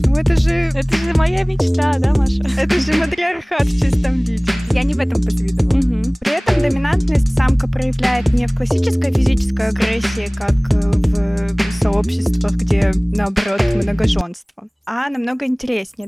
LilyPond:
<<
  \new Staff \with { instrumentName = "808-style bass" } { \clef bass \time 4/4 \key f \phrygian \tempo 4 = 135 f,,8 f,,16 f,,4~ f,,16 c,8 f,,4 f,8~ | f,8 c,16 c,2~ c,16 r4 | bes,,8 bes,,16 bes,,4.~ bes,,16 bes,,8 f,8 bes,,8~ | bes,,8 bes,,16 bes,,4 r8. bes,8 a,,8 bes,,8 |
f,,8 f,,16 f,,4~ f,,16 c,8 f,,4 f,8~ | f,8 c,16 c,2~ c,8. f,,8 | bes,,8 bes,,16 bes,,4.~ bes,,16 bes,,8 f,8 bes,,8~ | bes,,8 bes,,16 bes,,4 r8. bes,8 a,,8 bes,,8 | }
  \new DrumStaff \with { instrumentName = "Drums" } \drummode { \time 4/4 <hh bd>16 hh16 <hh bd>16 <hh bd>16 hh8 hh16 hh16 <hc hh sn>16 hh16 <hh bd>16 hh16 \tuplet 3/2 { hh16 r16 r16 hh16 hh16 hh16 } | hh16 hh16 <hh bd>16 <hh bd>16 hh8 hho16 hh16 <hc hh sn>16 hh16 <hc hh sn>16 hh16 r4 | <cymc hh bd>16 hh16 <hh bd>16 <hh bd>16 hh8 hh16 hh16 <hc hh sn>16 hh16 <hh bd>16 hh16 \tuplet 3/2 { hh16 r16 r16 hh16 hh16 hh16 } | hh16 hh16 <hh bd>16 <hh bd>16 hh8 hh16 hh16 <hc hh sn>16 hh16 <hc hh bd sn>16 hh16 \tuplet 3/2 { hh16 r16 r16 <hh bd>16 hh16 hh16 } |
<hh bd>16 hh16 <hh bd>16 <hh bd>16 hh8 hh16 hh16 <hc hh sn>16 hh16 <hh bd>16 hh16 \tuplet 3/2 { hh16 r16 r16 hh16 hh16 hh16 } | hh16 hh16 <hh bd>16 <hh bd>16 hh8 hho16 hh16 <hc hh sn>16 hh16 <hc hh sn>16 hh16 \tuplet 3/2 { hh16 hh16 hh16 <hh bd>16 r16 r16 } | <hh bd>16 hh16 <hh bd>16 <hh bd>16 hh8 hh16 hh16 <hc hh sn>16 hh16 <hh bd>16 hh16 \tuplet 3/2 { hh16 r16 r16 hh16 hh16 hh16 } | hh16 hh16 <hh bd>16 <hh bd>16 hh8 hh16 hh16 <hc hh sn>16 hh16 <hc hh bd sn>16 hh16 \tuplet 3/2 { hh16 r16 r16 <hh bd>16 hh16 r16 } | }
>>